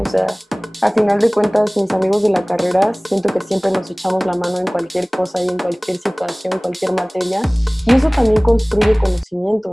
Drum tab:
CC |----------------|----------------|----------------|----------------|
HH |xxoxxxoxxxoxxxox|xxoxxxoxxxoxxxoo|xxoxxxoxxxoxxxox|xxoxxxoxxxoxxxoo|
CP |----------------|----------------|----------------|----------------|
SD |--r--r--r--r--r-|-r--r--r--r--r--|r--r--r--r--r--r|--r--r--r--r--r-|
BD |o---o---o---o---|o---o-o-o---o---|o---o---o---o---|o---o-o-o---o---|

CC |x---------------|
HH |xxoxxxoxxxoxxxox|
CP |----x-x-----x---|
SD |--r--r--r--r--r-|
BD |o---o---o---o---|